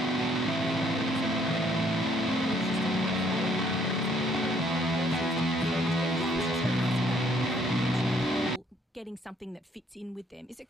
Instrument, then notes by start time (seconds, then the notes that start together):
distorted electric guitar
Already playing: B3 D4 F#4
0.19 B3 D4 F#4
0.46 A2 E3 A3 C4 E4
0.96 E3 A3 C4 E4
1.22 A3 C4 E4
1.49 A2 E3 A3 C4 E4
1.75 A3 C4 E4
2.26 A3 C4 E4
2.52 F#3 A3 C#4 F#4
3.04 F#3 A3 C#4 F#4
3.32 A3 C#4 F#4
3.57 F#3 A3 C#4 F#4
3.82 A3 C#4 F#4
4.34 A3 C#4 F#4
4.59 E3 B3 E4 G#4
5.12 E3 B3 E4 G#4
5.37 B3 E4 G#4
5.62 E3 B3 E4 G#4
5.87 B3 E4 G#4
6.39 B3 E4 G#4
6.63 B2 F#3 B3 D4 F#4
7.16 F#3 B3 D4 F#4
7.43 B3 D4 F#4
7.69 B2 F#3 B3 D4 F#4
7.94 B3 D4 F#4
8.46 B3 D4 F#4